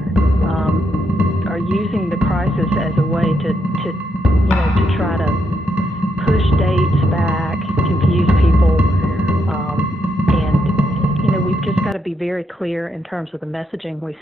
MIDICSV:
0, 0, Header, 1, 3, 480
1, 0, Start_track
1, 0, Tempo, 509338
1, 161, Time_signature, 4, 2, 24, 8
1, 5920, Tempo, 500000
1, 11336, End_track
2, 0, Start_track
2, 0, Title_t, "Taiko and cinematic ensemble drums"
2, 64, Note_on_c, 9, 48, 57
2, 150, Note_on_c, 9, 45, 97
2, 151, Note_on_c, 9, 41, 81
2, 158, Note_off_c, 9, 48, 0
2, 161, Note_on_c, 9, 48, 58
2, 244, Note_off_c, 9, 45, 0
2, 245, Note_off_c, 9, 41, 0
2, 255, Note_off_c, 9, 48, 0
2, 388, Note_on_c, 9, 45, 88
2, 399, Note_on_c, 9, 48, 45
2, 483, Note_off_c, 9, 45, 0
2, 493, Note_off_c, 9, 48, 0
2, 548, Note_on_c, 9, 48, 46
2, 636, Note_on_c, 9, 45, 88
2, 642, Note_off_c, 9, 48, 0
2, 645, Note_on_c, 9, 48, 62
2, 730, Note_off_c, 9, 45, 0
2, 739, Note_off_c, 9, 48, 0
2, 879, Note_on_c, 9, 45, 84
2, 889, Note_on_c, 9, 48, 47
2, 973, Note_off_c, 9, 45, 0
2, 983, Note_off_c, 9, 48, 0
2, 1029, Note_on_c, 9, 48, 48
2, 1123, Note_off_c, 9, 48, 0
2, 1123, Note_on_c, 9, 45, 85
2, 1127, Note_on_c, 9, 48, 65
2, 1217, Note_off_c, 9, 45, 0
2, 1221, Note_off_c, 9, 48, 0
2, 1368, Note_on_c, 9, 48, 47
2, 1462, Note_off_c, 9, 48, 0
2, 1515, Note_on_c, 9, 48, 44
2, 1609, Note_off_c, 9, 48, 0
2, 1612, Note_on_c, 9, 48, 60
2, 1706, Note_off_c, 9, 48, 0
2, 1849, Note_on_c, 9, 48, 52
2, 1943, Note_off_c, 9, 48, 0
2, 2000, Note_on_c, 9, 48, 52
2, 2086, Note_on_c, 9, 47, 90
2, 2088, Note_on_c, 9, 41, 72
2, 2093, Note_off_c, 9, 48, 0
2, 2093, Note_on_c, 9, 48, 63
2, 2180, Note_off_c, 9, 47, 0
2, 2182, Note_off_c, 9, 41, 0
2, 2187, Note_off_c, 9, 48, 0
2, 2323, Note_on_c, 9, 47, 88
2, 2336, Note_on_c, 9, 48, 52
2, 2417, Note_off_c, 9, 47, 0
2, 2430, Note_off_c, 9, 48, 0
2, 2473, Note_on_c, 9, 48, 50
2, 2563, Note_on_c, 9, 47, 82
2, 2567, Note_off_c, 9, 48, 0
2, 2568, Note_on_c, 9, 48, 66
2, 2658, Note_off_c, 9, 47, 0
2, 2662, Note_off_c, 9, 48, 0
2, 2802, Note_on_c, 9, 48, 52
2, 2806, Note_on_c, 9, 47, 88
2, 2896, Note_off_c, 9, 48, 0
2, 2900, Note_off_c, 9, 47, 0
2, 2945, Note_on_c, 9, 48, 50
2, 3040, Note_off_c, 9, 48, 0
2, 3043, Note_on_c, 9, 47, 88
2, 3043, Note_on_c, 9, 48, 61
2, 3137, Note_off_c, 9, 48, 0
2, 3138, Note_off_c, 9, 47, 0
2, 3289, Note_on_c, 9, 48, 49
2, 3384, Note_off_c, 9, 48, 0
2, 3434, Note_on_c, 9, 48, 49
2, 3525, Note_off_c, 9, 48, 0
2, 3525, Note_on_c, 9, 48, 55
2, 3619, Note_off_c, 9, 48, 0
2, 3908, Note_on_c, 9, 48, 43
2, 4002, Note_off_c, 9, 48, 0
2, 4004, Note_on_c, 9, 41, 90
2, 4005, Note_on_c, 9, 45, 99
2, 4008, Note_on_c, 9, 48, 62
2, 4098, Note_off_c, 9, 41, 0
2, 4099, Note_off_c, 9, 45, 0
2, 4102, Note_off_c, 9, 48, 0
2, 4247, Note_on_c, 9, 48, 47
2, 4249, Note_on_c, 9, 37, 66
2, 4342, Note_off_c, 9, 48, 0
2, 4343, Note_off_c, 9, 37, 0
2, 4387, Note_on_c, 9, 48, 48
2, 4480, Note_off_c, 9, 48, 0
2, 4480, Note_on_c, 9, 48, 66
2, 4487, Note_on_c, 9, 45, 92
2, 4575, Note_off_c, 9, 48, 0
2, 4582, Note_off_c, 9, 45, 0
2, 4721, Note_on_c, 9, 48, 49
2, 4724, Note_on_c, 9, 45, 96
2, 4815, Note_off_c, 9, 48, 0
2, 4819, Note_off_c, 9, 45, 0
2, 4855, Note_on_c, 9, 48, 49
2, 4949, Note_off_c, 9, 48, 0
2, 4962, Note_on_c, 9, 48, 68
2, 4963, Note_on_c, 9, 45, 88
2, 5056, Note_off_c, 9, 48, 0
2, 5057, Note_off_c, 9, 45, 0
2, 5196, Note_on_c, 9, 48, 49
2, 5290, Note_off_c, 9, 48, 0
2, 5350, Note_on_c, 9, 48, 46
2, 5443, Note_off_c, 9, 48, 0
2, 5443, Note_on_c, 9, 48, 59
2, 5537, Note_off_c, 9, 48, 0
2, 5680, Note_on_c, 9, 48, 49
2, 5774, Note_off_c, 9, 48, 0
2, 5820, Note_on_c, 9, 48, 49
2, 5909, Note_on_c, 9, 41, 88
2, 5911, Note_on_c, 9, 47, 93
2, 5914, Note_on_c, 9, 45, 91
2, 5915, Note_off_c, 9, 48, 0
2, 5919, Note_on_c, 9, 48, 64
2, 6005, Note_off_c, 9, 41, 0
2, 6007, Note_off_c, 9, 47, 0
2, 6010, Note_off_c, 9, 45, 0
2, 6015, Note_off_c, 9, 48, 0
2, 6146, Note_on_c, 9, 45, 91
2, 6152, Note_on_c, 9, 47, 93
2, 6157, Note_on_c, 9, 48, 56
2, 6242, Note_off_c, 9, 45, 0
2, 6248, Note_off_c, 9, 47, 0
2, 6253, Note_off_c, 9, 48, 0
2, 6308, Note_on_c, 9, 48, 51
2, 6388, Note_on_c, 9, 45, 64
2, 6398, Note_off_c, 9, 48, 0
2, 6398, Note_on_c, 9, 48, 63
2, 6399, Note_on_c, 9, 47, 64
2, 6484, Note_off_c, 9, 45, 0
2, 6494, Note_off_c, 9, 48, 0
2, 6495, Note_off_c, 9, 47, 0
2, 6533, Note_on_c, 9, 45, 66
2, 6545, Note_on_c, 9, 47, 72
2, 6629, Note_off_c, 9, 45, 0
2, 6632, Note_on_c, 9, 45, 95
2, 6637, Note_off_c, 9, 47, 0
2, 6637, Note_on_c, 9, 47, 91
2, 6648, Note_on_c, 9, 48, 52
2, 6728, Note_off_c, 9, 45, 0
2, 6733, Note_off_c, 9, 47, 0
2, 6744, Note_off_c, 9, 48, 0
2, 6789, Note_on_c, 9, 48, 54
2, 6882, Note_off_c, 9, 48, 0
2, 6882, Note_on_c, 9, 48, 65
2, 6978, Note_off_c, 9, 48, 0
2, 7122, Note_on_c, 9, 48, 51
2, 7218, Note_off_c, 9, 48, 0
2, 7273, Note_on_c, 9, 48, 48
2, 7355, Note_on_c, 9, 47, 100
2, 7359, Note_on_c, 9, 45, 90
2, 7363, Note_off_c, 9, 48, 0
2, 7363, Note_on_c, 9, 48, 61
2, 7451, Note_off_c, 9, 47, 0
2, 7455, Note_off_c, 9, 45, 0
2, 7459, Note_off_c, 9, 48, 0
2, 7590, Note_on_c, 9, 45, 96
2, 7603, Note_on_c, 9, 48, 51
2, 7605, Note_on_c, 9, 47, 86
2, 7686, Note_off_c, 9, 45, 0
2, 7699, Note_off_c, 9, 48, 0
2, 7701, Note_off_c, 9, 47, 0
2, 7746, Note_on_c, 9, 48, 49
2, 7834, Note_on_c, 9, 45, 101
2, 7842, Note_off_c, 9, 48, 0
2, 7845, Note_on_c, 9, 48, 73
2, 7850, Note_on_c, 9, 41, 98
2, 7930, Note_off_c, 9, 45, 0
2, 7941, Note_off_c, 9, 48, 0
2, 7946, Note_off_c, 9, 41, 0
2, 8077, Note_on_c, 9, 45, 88
2, 8090, Note_on_c, 9, 48, 52
2, 8173, Note_off_c, 9, 45, 0
2, 8186, Note_off_c, 9, 48, 0
2, 8229, Note_on_c, 9, 48, 52
2, 8320, Note_on_c, 9, 45, 95
2, 8325, Note_off_c, 9, 48, 0
2, 8326, Note_on_c, 9, 48, 69
2, 8416, Note_off_c, 9, 45, 0
2, 8422, Note_off_c, 9, 48, 0
2, 8563, Note_on_c, 9, 48, 54
2, 8564, Note_on_c, 9, 45, 96
2, 8659, Note_off_c, 9, 48, 0
2, 8660, Note_off_c, 9, 45, 0
2, 8710, Note_on_c, 9, 48, 60
2, 8803, Note_off_c, 9, 48, 0
2, 8803, Note_on_c, 9, 48, 67
2, 8807, Note_on_c, 9, 45, 90
2, 8899, Note_off_c, 9, 48, 0
2, 8903, Note_off_c, 9, 45, 0
2, 9043, Note_on_c, 9, 48, 52
2, 9139, Note_off_c, 9, 48, 0
2, 9184, Note_on_c, 9, 48, 53
2, 9280, Note_off_c, 9, 48, 0
2, 9283, Note_on_c, 9, 48, 65
2, 9379, Note_off_c, 9, 48, 0
2, 9524, Note_on_c, 9, 48, 55
2, 9620, Note_off_c, 9, 48, 0
2, 9672, Note_on_c, 9, 48, 53
2, 9757, Note_on_c, 9, 47, 100
2, 9762, Note_off_c, 9, 48, 0
2, 9762, Note_on_c, 9, 48, 77
2, 9763, Note_on_c, 9, 41, 94
2, 9853, Note_off_c, 9, 47, 0
2, 9858, Note_off_c, 9, 48, 0
2, 9859, Note_off_c, 9, 41, 0
2, 10004, Note_on_c, 9, 47, 100
2, 10010, Note_on_c, 9, 48, 57
2, 10100, Note_off_c, 9, 47, 0
2, 10106, Note_off_c, 9, 48, 0
2, 10150, Note_on_c, 9, 48, 55
2, 10241, Note_on_c, 9, 47, 97
2, 10242, Note_off_c, 9, 48, 0
2, 10242, Note_on_c, 9, 48, 80
2, 10337, Note_off_c, 9, 47, 0
2, 10338, Note_off_c, 9, 48, 0
2, 10482, Note_on_c, 9, 48, 55
2, 10487, Note_on_c, 9, 47, 101
2, 10578, Note_off_c, 9, 48, 0
2, 10583, Note_off_c, 9, 47, 0
2, 10631, Note_on_c, 9, 48, 60
2, 10720, Note_off_c, 9, 48, 0
2, 10720, Note_on_c, 9, 48, 75
2, 10721, Note_on_c, 9, 47, 96
2, 10816, Note_off_c, 9, 48, 0
2, 10817, Note_off_c, 9, 47, 0
2, 10954, Note_on_c, 9, 48, 57
2, 11050, Note_off_c, 9, 48, 0
2, 11102, Note_on_c, 9, 48, 56
2, 11192, Note_off_c, 9, 48, 0
2, 11192, Note_on_c, 9, 48, 66
2, 11288, Note_off_c, 9, 48, 0
2, 11336, End_track
3, 0, Start_track
3, 0, Title_t, "Drums"
3, 164, Note_on_c, 9, 76, 45
3, 259, Note_off_c, 9, 76, 0
3, 407, Note_on_c, 9, 76, 35
3, 501, Note_off_c, 9, 76, 0
3, 553, Note_on_c, 9, 76, 30
3, 647, Note_off_c, 9, 76, 0
3, 647, Note_on_c, 9, 76, 42
3, 741, Note_off_c, 9, 76, 0
3, 886, Note_on_c, 9, 76, 31
3, 980, Note_off_c, 9, 76, 0
3, 1034, Note_on_c, 9, 76, 35
3, 1128, Note_off_c, 9, 76, 0
3, 1129, Note_on_c, 9, 76, 48
3, 1223, Note_off_c, 9, 76, 0
3, 1509, Note_on_c, 9, 76, 32
3, 1603, Note_off_c, 9, 76, 0
3, 1612, Note_on_c, 9, 76, 43
3, 1707, Note_off_c, 9, 76, 0
3, 1853, Note_on_c, 9, 76, 34
3, 1948, Note_off_c, 9, 76, 0
3, 1992, Note_on_c, 9, 76, 36
3, 2087, Note_off_c, 9, 76, 0
3, 2087, Note_on_c, 9, 76, 50
3, 2181, Note_off_c, 9, 76, 0
3, 2325, Note_on_c, 9, 76, 39
3, 2420, Note_off_c, 9, 76, 0
3, 2478, Note_on_c, 9, 76, 35
3, 2564, Note_off_c, 9, 76, 0
3, 2564, Note_on_c, 9, 76, 48
3, 2659, Note_off_c, 9, 76, 0
3, 2804, Note_on_c, 9, 76, 34
3, 2898, Note_off_c, 9, 76, 0
3, 2953, Note_on_c, 9, 76, 37
3, 3047, Note_off_c, 9, 76, 0
3, 3049, Note_on_c, 9, 76, 45
3, 3143, Note_off_c, 9, 76, 0
3, 3293, Note_on_c, 9, 76, 36
3, 3387, Note_off_c, 9, 76, 0
3, 3438, Note_on_c, 9, 76, 36
3, 3532, Note_off_c, 9, 76, 0
3, 3532, Note_on_c, 9, 76, 46
3, 3627, Note_off_c, 9, 76, 0
3, 3771, Note_on_c, 9, 76, 36
3, 3866, Note_off_c, 9, 76, 0
3, 3918, Note_on_c, 9, 76, 36
3, 4012, Note_off_c, 9, 76, 0
3, 4015, Note_on_c, 9, 76, 48
3, 4109, Note_off_c, 9, 76, 0
3, 4256, Note_on_c, 9, 76, 37
3, 4350, Note_off_c, 9, 76, 0
3, 4395, Note_on_c, 9, 76, 33
3, 4489, Note_off_c, 9, 76, 0
3, 4491, Note_on_c, 9, 76, 49
3, 4586, Note_off_c, 9, 76, 0
3, 4729, Note_on_c, 9, 76, 34
3, 4823, Note_off_c, 9, 76, 0
3, 4876, Note_on_c, 9, 76, 39
3, 4970, Note_off_c, 9, 76, 0
3, 4972, Note_on_c, 9, 76, 50
3, 5066, Note_off_c, 9, 76, 0
3, 5208, Note_on_c, 9, 76, 37
3, 5302, Note_off_c, 9, 76, 0
3, 5350, Note_on_c, 9, 76, 40
3, 5441, Note_off_c, 9, 76, 0
3, 5441, Note_on_c, 9, 76, 51
3, 5535, Note_off_c, 9, 76, 0
3, 5677, Note_on_c, 9, 76, 38
3, 5771, Note_off_c, 9, 76, 0
3, 5825, Note_on_c, 9, 76, 42
3, 5916, Note_off_c, 9, 76, 0
3, 5916, Note_on_c, 9, 76, 58
3, 6012, Note_off_c, 9, 76, 0
3, 6158, Note_on_c, 9, 76, 46
3, 6254, Note_off_c, 9, 76, 0
3, 6302, Note_on_c, 9, 76, 41
3, 6398, Note_off_c, 9, 76, 0
3, 6398, Note_on_c, 9, 76, 54
3, 6494, Note_off_c, 9, 76, 0
3, 6641, Note_on_c, 9, 76, 40
3, 6737, Note_off_c, 9, 76, 0
3, 6783, Note_on_c, 9, 76, 46
3, 6879, Note_off_c, 9, 76, 0
3, 6880, Note_on_c, 9, 76, 55
3, 6976, Note_off_c, 9, 76, 0
3, 7119, Note_on_c, 9, 76, 45
3, 7215, Note_off_c, 9, 76, 0
3, 7270, Note_on_c, 9, 76, 42
3, 7366, Note_off_c, 9, 76, 0
3, 7367, Note_on_c, 9, 76, 53
3, 7463, Note_off_c, 9, 76, 0
3, 7602, Note_on_c, 9, 76, 43
3, 7698, Note_off_c, 9, 76, 0
3, 7751, Note_on_c, 9, 76, 46
3, 7846, Note_off_c, 9, 76, 0
3, 7846, Note_on_c, 9, 76, 59
3, 7942, Note_off_c, 9, 76, 0
3, 8085, Note_on_c, 9, 76, 44
3, 8181, Note_off_c, 9, 76, 0
3, 8231, Note_on_c, 9, 76, 41
3, 8327, Note_off_c, 9, 76, 0
3, 8328, Note_on_c, 9, 76, 55
3, 8424, Note_off_c, 9, 76, 0
3, 8566, Note_on_c, 9, 76, 41
3, 8662, Note_off_c, 9, 76, 0
3, 8714, Note_on_c, 9, 76, 43
3, 8801, Note_off_c, 9, 76, 0
3, 8801, Note_on_c, 9, 76, 57
3, 8897, Note_off_c, 9, 76, 0
3, 9048, Note_on_c, 9, 76, 43
3, 9144, Note_off_c, 9, 76, 0
3, 9194, Note_on_c, 9, 76, 42
3, 9290, Note_off_c, 9, 76, 0
3, 9290, Note_on_c, 9, 76, 56
3, 9386, Note_off_c, 9, 76, 0
3, 9527, Note_on_c, 9, 76, 43
3, 9623, Note_off_c, 9, 76, 0
3, 9677, Note_on_c, 9, 76, 45
3, 9772, Note_off_c, 9, 76, 0
3, 9772, Note_on_c, 9, 76, 56
3, 9868, Note_off_c, 9, 76, 0
3, 10014, Note_on_c, 9, 76, 43
3, 10110, Note_off_c, 9, 76, 0
3, 10154, Note_on_c, 9, 76, 40
3, 10245, Note_off_c, 9, 76, 0
3, 10245, Note_on_c, 9, 76, 57
3, 10341, Note_off_c, 9, 76, 0
3, 10489, Note_on_c, 9, 76, 42
3, 10585, Note_off_c, 9, 76, 0
3, 10633, Note_on_c, 9, 76, 43
3, 10723, Note_off_c, 9, 76, 0
3, 10723, Note_on_c, 9, 76, 55
3, 10819, Note_off_c, 9, 76, 0
3, 10959, Note_on_c, 9, 76, 44
3, 11055, Note_off_c, 9, 76, 0
3, 11104, Note_on_c, 9, 76, 45
3, 11196, Note_off_c, 9, 76, 0
3, 11196, Note_on_c, 9, 76, 59
3, 11292, Note_off_c, 9, 76, 0
3, 11336, End_track
0, 0, End_of_file